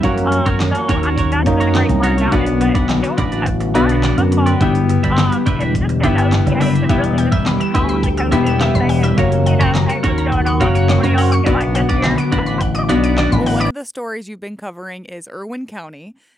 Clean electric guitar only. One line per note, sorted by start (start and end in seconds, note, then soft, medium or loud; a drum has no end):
0.03 0.21 C#4 medium
0.03 0.17 F#4 medium
0.03 0.17 A#4 medium
0.03 0.16 C#5 loud
0.18 muted clean electric guitar stroke medium
0.32 muted clean electric guitar stroke soft
0.46 0.59 C#4 medium
0.46 0.60 F#4 medium
0.46 0.60 A#4 medium
0.46 0.60 C#5 medium
0.60 muted clean electric guitar stroke soft
0.75 muted clean electric guitar stroke soft
0.89 1.04 C#4 medium
0.89 1.03 F#4 loud
0.89 1.03 A#4 loud
0.89 1.02 C#5 loud
1.03 1.16 C#4 medium
1.03 1.17 F#4 medium
1.03 1.17 A#4 medium
1.03 1.17 C#5 medium
1.17 1.35 C#4 medium
1.17 1.32 F#4 medium
1.17 1.31 A#4 medium
1.17 1.31 C#5 medium
1.32 muted clean electric guitar stroke soft
1.46 muted clean electric guitar stroke soft
1.60 1.74 C#4 soft
1.60 1.74 F#4 medium
1.60 1.74 A#4 medium
1.60 1.74 C#5 medium
1.75 muted clean electric guitar stroke soft
1.89 muted clean electric guitar stroke soft
2.03 2.18 C#4 medium
2.03 2.17 F#4 medium
2.03 2.17 A#4 medium
2.03 2.16 C#5 medium
2.17 2.31 C#4 soft
2.17 2.31 F#4 medium
2.17 2.32 A#4 medium
2.17 2.31 C#5 medium
2.32 2.50 D4 medium
2.32 2.46 F#4 loud
2.32 2.46 B4 loud
2.32 2.45 D5 loud
2.46 muted clean electric guitar stroke medium
2.60 muted clean electric guitar stroke soft
2.75 2.88 D4 medium
2.75 2.88 F#4 medium
2.75 2.89 B4 medium
2.75 2.89 D5 medium
2.89 muted clean electric guitar stroke soft
3.03 muted clean electric guitar stroke medium
3.17 3.32 D4 medium
3.17 3.32 F#4 medium
3.17 3.31 B4 medium
3.17 3.31 D5 loud
3.32 3.45 D4 medium
3.32 3.45 F#4 medium
3.32 3.46 B4 medium
3.32 3.46 D5 medium
3.46 muted clean electric guitar stroke soft
3.61 muted clean electric guitar stroke soft
3.75 3.89 D4 medium
3.75 3.89 F#4 medium
3.75 3.88 B4 medium
3.75 3.88 D5 loud
3.89 4.02 D4 medium
3.89 4.03 F#4 medium
3.89 4.03 B4 medium
3.89 4.03 D5 medium
4.03 4.21 D4 medium
4.03 4.18 F#4 medium
4.03 4.17 B4 medium
4.03 4.17 D5 medium
4.18 muted clean electric guitar stroke soft
4.32 muted clean electric guitar stroke soft
4.46 4.59 D4 medium
4.46 4.61 F#4 medium
4.46 4.60 B4 medium
4.46 4.60 D5 medium
4.60 4.78 D4 medium
4.60 4.75 G4 loud
4.60 4.74 B4 loud
4.60 4.74 E5 loud
4.75 muted clean electric guitar stroke soft
4.89 muted clean electric guitar stroke soft
5.03 5.16 D4 medium
5.03 5.17 G4 medium
5.03 5.17 B4 medium
5.03 5.17 E5 medium
5.18 muted clean electric guitar stroke soft
5.32 muted clean electric guitar stroke soft
5.46 5.61 D4 medium
5.46 5.60 G4 medium
5.46 5.60 B4 medium
5.46 5.59 E5 medium
5.60 5.73 D4 medium
5.60 5.74 G4 medium
5.60 5.74 B4 medium
5.60 5.74 E5 medium
5.75 muted clean electric guitar stroke soft
5.89 muted clean electric guitar stroke soft
6.03 6.18 D4 medium
6.03 6.17 G4 medium
6.03 6.17 B4 medium
6.03 6.16 E5 medium
6.17 6.31 D4 soft
6.17 6.31 G4 medium
6.17 6.31 B4 medium
6.17 6.31 E5 medium
6.32 muted clean electric guitar stroke soft
6.46 muted clean electric guitar stroke soft
6.60 6.75 D4 medium
6.60 6.75 G4 medium
6.60 6.74 B4 medium
6.60 6.73 E5 loud
6.75 6.89 D4 soft
6.75 6.88 G4 medium
6.75 6.89 B4 medium
6.75 6.89 E5 medium
6.89 7.07 E4 medium
6.89 7.03 G4 medium
6.89 7.03 B4 loud
6.89 7.02 E5 loud
7.03 muted clean electric guitar stroke soft
7.18 muted clean electric guitar stroke soft
7.32 7.45 E4 medium
7.32 7.45 G4 medium
7.32 7.46 B4 medium
7.32 7.46 E5 medium
7.46 muted clean electric guitar stroke soft
7.60 muted clean electric guitar stroke soft
7.74 7.89 E4 medium
7.74 7.89 G4 medium
7.74 7.88 B4 loud
7.74 7.88 E5 loud
7.89 8.02 E4 soft
7.89 8.02 G4 medium
7.89 8.03 B4 medium
7.89 8.03 E5 medium
8.03 muted clean electric guitar stroke soft
8.17 muted clean electric guitar stroke soft
8.32 8.46 E4 medium
8.32 8.46 G4 medium
8.32 8.45 B4 medium
8.32 8.45 E5 medium
8.46 8.59 E4 medium
8.46 8.60 G4 medium
8.46 8.60 B4 medium
8.46 8.60 E5 medium
8.60 8.78 E4 medium
8.60 8.75 G4 medium
8.60 8.74 B4 medium
8.60 8.74 E5 medium
8.75 muted clean electric guitar stroke medium
8.89 muted clean electric guitar stroke soft
9.03 9.17 E4 medium
9.03 9.18 G4 medium
9.03 9.17 B4 medium
9.03 9.17 E5 medium
9.17 9.35 C#4 medium
9.17 9.32 F#4 medium
9.17 9.31 A#4 medium
9.17 9.31 C#5 loud
9.32 muted clean electric guitar stroke medium
9.46 muted clean electric guitar stroke soft
9.60 9.73 C#4 medium
9.60 9.74 F#4 medium
9.60 9.74 A#4 medium
9.60 9.74 C#5 medium
9.75 muted clean electric guitar stroke soft
9.89 muted clean electric guitar stroke medium
10.03 10.18 C#4 medium
10.03 10.17 F#4 medium
10.03 10.17 A#4 loud
10.03 10.16 C#5 loud
10.17 10.31 C#4 soft
10.17 10.31 F#4 medium
10.17 10.31 A#4 medium
10.17 10.31 C#5 medium
10.32 muted clean electric guitar stroke soft
10.46 muted clean electric guitar stroke soft
10.60 10.75 C#4 medium
10.60 10.74 F#4 medium
10.60 10.74 A#4 medium
10.60 10.73 C#5 medium
10.74 10.88 C#4 medium
10.74 10.88 F#4 medium
10.74 10.89 A#4 medium
10.74 10.89 C#5 medium
10.89 muted clean electric guitar stroke soft
11.03 11.16 C#4 medium
11.03 11.17 F#4 medium
11.03 11.17 A#4 medium
11.03 11.17 C#5 medium
11.17 11.35 C#4 medium
11.17 11.32 F#4 medium
11.17 11.31 A#4 medium
11.17 11.31 C#5 medium
11.32 muted clean electric guitar stroke medium
11.46 11.64 D4 medium
11.46 11.60 F#4 medium
11.46 11.60 B4 medium
11.46 11.59 D5 medium
11.60 muted clean electric guitar stroke soft
11.75 muted clean electric guitar stroke medium
11.89 12.02 D4 medium
11.89 12.02 F#4 medium
11.89 12.03 B4 medium
11.89 12.03 D5 medium
12.03 muted clean electric guitar stroke soft
12.18 muted clean electric guitar stroke medium
12.32 12.46 D4 medium
12.32 12.46 F#4 medium
12.32 12.45 B4 medium
12.32 12.45 D5 medium
12.46 12.59 D4 medium
12.46 12.60 F#4 medium
12.46 12.60 B4 medium
12.46 12.60 D5 medium
12.60 muted clean electric guitar stroke soft
12.75 muted clean electric guitar stroke soft
12.89 13.04 D4 medium
12.89 13.03 F#4 loud
12.89 13.03 B4 loud
12.89 13.02 D5 loud
13.03 13.16 D4 medium
13.03 13.17 F#4 medium
13.03 13.17 B4 medium
13.03 13.17 D5 medium
13.17 13.35 D4 medium
13.17 13.32 F#4 medium
13.17 13.31 B4 medium
13.17 13.31 D5 medium
13.32 muted clean electric guitar stroke soft
13.46 muted clean electric guitar stroke soft
13.60 13.71 D4 medium
13.60 13.71 F#4 medium
13.60 13.71 B4 medium
13.60 13.71 D5 medium